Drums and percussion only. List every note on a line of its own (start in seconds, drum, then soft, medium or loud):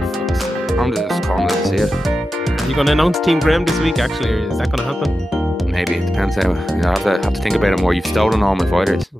0.14 closed hi-hat medium
0.29 kick medium
0.41 snare medium
0.41 clap loud
0.41 closed hi-hat loud
0.69 kick loud
0.69 closed hi-hat medium
0.96 closed hi-hat medium
1.23 kick medium
1.23 closed hi-hat medium
1.50 snare loud
1.50 clap loud
1.50 closed hi-hat medium
1.78 open hi-hat medium
2.05 kick loud
2.05 closed hi-hat medium
2.32 closed hi-hat medium
2.47 kick medium
2.47 closed hi-hat medium
2.59 snare loud
2.59 clap loud
2.59 closed hi-hat medium
2.87 kick loud
2.87 closed hi-hat medium
3.14 closed hi-hat medium
3.41 kick medium
3.41 closed hi-hat medium
3.68 snare loud
3.68 clap loud
3.68 closed hi-hat medium
3.96 kick medium
3.96 open hi-hat medium
4.23 kick loud
4.65 kick medium
4.78 finger snap loud
5.05 kick loud
5.60 kick medium
5.87 finger snap loud
6.41 kick loud
6.41 closed hi-hat medium
6.69 closed hi-hat medium
6.83 kick medium
6.96 finger snap loud
6.96 closed hi-hat medium
7.23 kick medium
7.23 closed hi-hat medium
7.50 closed hi-hat medium
7.78 kick medium
7.78 closed hi-hat medium
8.05 finger snap loud
8.05 closed hi-hat medium
8.32 kick medium
8.32 closed hi-hat medium
8.60 kick loud
8.60 closed hi-hat medium
8.87 closed hi-hat medium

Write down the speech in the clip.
Fuck's sake! I'm just calling it as I see it. Are you going to announce Team Graham this week? Actually, or is that going to happen? Maybe it depends how. You know, I have to have to think about it more. You've stolen all my fighters.